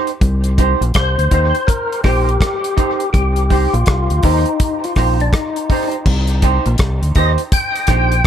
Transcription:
0.07 closed hi-hat
0.21 C2, kick, closed hi-hat
0.44 closed hi-hat
0.58 D#4 G4 C5, kick, closed hi-hat
0.81 A#1, closed hi-hat
0.94 C2 C5, kick, cross-stick, closed hi-hat
1.18 D2, closed hi-hat
1.31 D#2 D#4 G4 C5, kick, closed hi-hat
1.55 closed hi-hat
1.67 A#4, kick, closed hi-hat
1.92 closed hi-hat
2.04 A#1 D#4 G4 C5, kick, cross-stick, open hi-hat
2.29 closed hi-hat
2.41 kick, cross-stick, closed hi-hat
2.64 closed hi-hat
2.77 D#4 G4 C5, kick, closed hi-hat
3.00 closed hi-hat
3.13 C2 G4, kick, closed hi-hat
3.36 closed hi-hat
3.50 D#4 G4 C5, kick, open hi-hat
3.73 A#1 F4, closed hi-hat
3.86 C2, kick, cross-stick, closed hi-hat
4.10 D2, closed hi-hat
4.23 D#2 D#4 G4 C5, kick, open hi-hat
4.46 closed hi-hat
4.60 kick, closed hi-hat
4.84 F4, closed hi-hat
4.96 A#1 D#4 G4 C5, kick, cross-stick, open hi-hat
5.20 D4, closed hi-hat
5.33 D#4, kick, cross-stick, closed hi-hat
5.56 closed hi-hat
5.70 D#4 G4 C5, kick, open hi-hat
5.91 closed hi-hat
6.06 C2, kick, crash
6.27 closed hi-hat
6.42 D#4 G4 C5, kick, closed hi-hat
6.66 A#1, closed hi-hat
6.78 C2, kick, cross-stick, closed hi-hat
7.02 D2, closed hi-hat
7.15 D#2 D#4 G4 C5 D#5, kick, closed hi-hat
7.38 closed hi-hat
7.52 G5, kick, closed hi-hat
7.76 closed hi-hat
7.87 A#1 D#4 G4 C5, kick, cross-stick, closed hi-hat
8.12 closed hi-hat

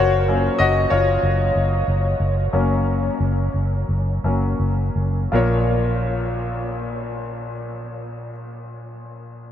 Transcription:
Already playing: F#1 F#4 C#5
0.28 F#3 A#3 C#4
0.59 F#1 F#4 D#5
0.90 F#1 F4 C#5
1.23 F#1
1.56 F#1
1.88 F#1
2.20 F#1
2.53 F#1 F#3 A#3 C#4
3.20 F#1
3.54 F#1
3.89 F#1
4.24 F#1 F#3 A#3 C#4
4.60 F#1
4.96 F#1
5.32 A#1 F4 A#4 C#5

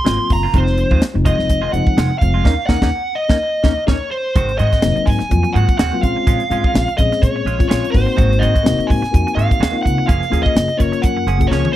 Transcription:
Already playing: C6
0.04 G#1 F#3 A#3 C4 F4, snare, closed hi-hat
0.30 F#1 A#5, muted clean electric guitar stroke, kick, open hi-hat
0.43 A#3 C4 F4
0.53 F1 D#3 F3 G#3 C4 D#4 F4, kick, closed hi-hat
0.57 C5
0.67 muted clean electric guitar stroke, snare
0.78 muted clean electric guitar stroke, closed hi-hat
0.91 D#2 D#3 G#3 C4 F4, kick
1.01 muted upright bass stroke, snare, closed hi-hat
1.13 F1 F3 G#3 C4 D#4, muted clean electric guitar stroke
1.25 D#3 G#3 C4 F4 D#5, kick, closed hi-hat
1.38 F1, muted clean electric guitar stroke, snare
1.49 muted clean electric guitar stroke, kick, closed hi-hat
1.62 D#3 G#3 C4 F4
1.72 F1 F3 G#3 C4 D#4 F#5, muted clean electric guitar stroke, closed hi-hat
1.87 muted upright bass stroke, kick
1.97 F1 D#3 G#3 C4 F4, snare, closed hi-hat
2.10 muted clean electric guitar stroke
2.18 F1 F3 F5, muted clean electric guitar stroke, kick, closed hi-hat
2.22 G#3 C4 F4
2.34 G#3 C4 F4
2.44 D#2 A#3 C#4 D#4, kick, snare
2.67 D#2 A#3 C#4 D#4 F#5, kick, snare
2.82 D#2 A#3 C#4 D#4, kick, snare
3.15 D#5
3.29 D#2 A#3 C#4 D#4, kick, snare
3.63 D#2 A#3 C#4 D#4, kick, snare
3.87 D#2 A#3 C#4 D#4 C#5, kick, snare
4.11 C5
4.36 G#1 D#3 G#3 C4 F#4, kick, closed hi-hat
4.49 closed hi-hat
4.58 G#2 D#3 G#3 C4 F#4 D#5, closed hi-hat
4.72 G#3 C4 F#4, kick, snare, closed hi-hat
4.82 F#1 F#3 A#3 C4 D#4, muted clean electric guitar stroke, snare, closed hi-hat
4.96 muted clean electric guitar stroke, muted upright bass stroke, closed hi-hat
5.05 G#2 G#5, muted clean electric guitar stroke, kick, open hi-hat
5.19 muted clean electric guitar stroke, muted upright bass stroke, snare, closed hi-hat
5.29 F2 F#3 A#3 C4 F4, kick, closed hi-hat
5.43 muted clean electric guitar stroke, closed hi-hat
5.53 G#2 D#3 G#3 C4 F#4 F#5, closed hi-hat
5.68 muted clean electric guitar stroke, kick, closed hi-hat
5.78 D#2 D#3 G#3 C4 F#4 F#5, snare, closed hi-hat
5.92 F#3 A#3 C4 F4
6.02 A#1 G#3 C4 C#4 F4 F5, muted clean electric guitar stroke, kick, closed hi-hat
6.16 muted clean electric guitar stroke
6.27 A#1 G#3 C#4 F4, kick, closed hi-hat
6.40 closed hi-hat
6.50 G#2 G#3 C4 C#4 F4, closed hi-hat
6.64 C#4 F4, kick
6.74 A#1, muted clean electric guitar stroke, snare, closed hi-hat
6.88 muted clean electric guitar stroke, closed hi-hat
6.97 A#1 G#3 C4 C#4 G#4 D#5, muted clean electric guitar stroke, kick, closed hi-hat
7.12 muted clean electric guitar stroke, snare, closed hi-hat
7.22 A#2 C#5, kick, closed hi-hat
7.36 muted clean electric guitar stroke
7.45 A#1 G#3 C#4 F4, closed hi-hat
7.58 G#3 C4 C#4 F4, muted clean electric guitar stroke, kick, closed hi-hat
7.69 A#1 G#3 C#4 F4 C#5, snare, closed hi-hat
7.84 closed hi-hat
7.91 G#1 A#3 C4 D#4 F#4 C5, muted clean electric guitar stroke, kick, open hi-hat
8.06 muted clean electric guitar stroke
8.17 G#1 D#3 G#3 C4 F#4, kick, closed hi-hat
8.33 closed hi-hat
8.39 G#2 D#3 G#3 C4 F#4 D#5, closed hi-hat
8.54 G#3 C4 F#4, kick, closed hi-hat
8.63 F#1 A#3 C4 D#4 F#4, muted clean electric guitar stroke, snare, closed hi-hat
8.79 muted upright bass stroke, muted clean electric guitar stroke, closed hi-hat
8.87 G#2 G#5, muted clean electric guitar stroke, kick, open hi-hat
9.02 muted upright bass stroke, muted clean electric guitar stroke, snare, closed hi-hat
9.11 F2 A#3 C4 D#4 F#4, kick, closed hi-hat
9.27 muted clean electric guitar stroke, closed hi-hat
9.35 G#2 D#3 G#3 C4 F#4 F5
9.39 closed hi-hat
9.50 muted clean electric guitar stroke, kick, closed hi-hat
9.60 D#2 D#3 G#3 C4 F#4, snare, closed hi-hat
9.71 A#3 C4 D#4 F4
9.83 C#2 F#5, muted clean electric guitar stroke, kick
9.87 closed hi-hat
9.98 muted clean electric guitar stroke
10.07 F#1 F3 A#3 C#4 G#4 F5, kick, closed hi-hat
10.23 closed hi-hat
10.30 D#2 F3 A#3 C#4 F4 G#4, closed hi-hat
10.43 A#3 C#4 G#4 D#5, kick
10.55 F#1, muted clean electric guitar stroke, snare, closed hi-hat
10.68 muted clean electric guitar stroke, closed hi-hat
10.77 F#1 A#3 C#4 F4 A#4 C#5, muted clean electric guitar stroke, kick, closed hi-hat
10.92 muted clean electric guitar stroke, closed hi-hat
11.02 F#2 F#5, kick, closed hi-hat
11.17 muted clean electric guitar stroke
11.27 F#1 F3 A#3 C#4 G#4, closed hi-hat
11.38 A#3 C#4 F4 G#4, muted clean electric guitar stroke, kick, closed hi-hat
11.48 C#2 F3 A#3 C#5, snare
11.52 C#4 G#4
11.65 high tom

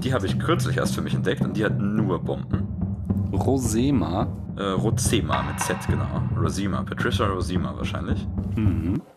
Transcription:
0.00 taiko high
0.15 taiko high
0.28 taiko mid, taiko high
0.42 taiko mid, taiko high
0.56 taiko mid, taiko high
0.71 taiko mid, taiko high
0.85 taiko high
0.99 taiko high
1.13 taiko mid, taiko high
1.28 taiko high
1.41 taiko mid, taiko high
1.56 taiko high
1.69 taiko mid, taiko high
1.84 taiko high
1.97 taiko mid, taiko high
2.12 taiko high
2.25 taiko high
2.40 taiko high
2.53 taiko low-mid, taiko high
2.69 taiko high
2.81 taiko low-mid, taiko high
2.96 taiko high
3.09 taiko low-mid, taiko high
3.24 taiko high
3.37 taiko low-mid, taiko high
3.52 taiko high
3.65 taiko low-mid, taiko high
3.79 taiko high
3.93 taiko low-mid, taiko high
4.08 taiko high
4.21 taiko low-mid, taiko high
4.36 taiko high
4.49 taiko high
4.63 taiko high
4.78 taiko low-mid, taiko mid, taiko high
4.91 taiko low-mid, taiko mid, taiko high
5.05 taiko low-mid, taiko mid, taiko high
5.20 taiko high
5.33 taiko rim, taiko high
5.47 taiko high
5.61 taiko rim, taiko high
5.75 taiko high
5.89 taiko low-mid, taiko mid, taiko high
6.03 taiko high
6.16 taiko low-mid, taiko mid, taiko high
6.30 taiko low-mid, taiko mid, taiko high
6.45 taiko high
6.59 taiko high
6.73 taiko high
6.87 taiko high
6.99 taiko low-mid, taiko high
7.13 taiko low-mid, taiko high
7.27 taiko low-mid, taiko high
7.41 taiko low-mid, taiko high
7.56 taiko high
7.82 taiko low-mid, taiko high
8.10 taiko low-mid, taiko high
8.25 taiko high
8.38 taiko low-mid, taiko high
8.53 taiko high
8.66 taiko low-mid, taiko high
8.81 taiko high

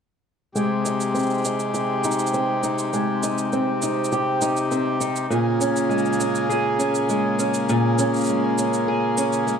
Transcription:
0.55 C3 G#3 G4, cabasa
0.85 D#4, cabasa
1.00 cabasa
1.14 C4, cabasa
1.19 cabasa
1.23 cabasa
1.26 cabasa
1.30 cabasa
1.34 cabasa
1.38 cabasa
1.41 D#4, cabasa
1.45 cabasa
1.59 cabasa
1.74 G4, cabasa
2.04 D#4, cabasa
2.11 cabasa
2.19 cabasa
2.27 cabasa
2.34 C4, cabasa
2.63 D#4, cabasa
2.79 cabasa
2.93 G#3, cabasa
3.23 D#4, cabasa
3.38 cabasa
3.52 C4, cabasa
3.82 D#4, cabasa
4.04 cabasa
4.12 G4, cabasa
4.42 D#4, cabasa
4.57 cabasa
4.71 C4, cabasa
5.00 D#4, cabasa
5.16 cabasa
5.30 A#2 C#3 A#3 G#4, cabasa
5.60 C#4, cabasa
5.76 cabasa
5.89 G#3, cabasa
5.98 cabasa
6.05 cabasa
6.13 cabasa
6.19 C#4, cabasa
6.35 cabasa
6.49 G#4, cabasa
6.79 C#4, cabasa
6.95 cabasa
7.09 G#3, cabasa
7.39 C#4, cabasa
7.54 cabasa
7.69 A#2, cabasa
7.99 C#4, cabasa
8.14 cabasa
8.16 cabasa
8.18 cabasa
8.21 cabasa
8.24 cabasa
8.26 cabasa
8.28 G#3, cabasa
8.58 C#4, cabasa
8.73 cabasa
8.88 G#4
9.17 C#4, cabasa
9.33 cabasa
9.47 G#3, cabasa

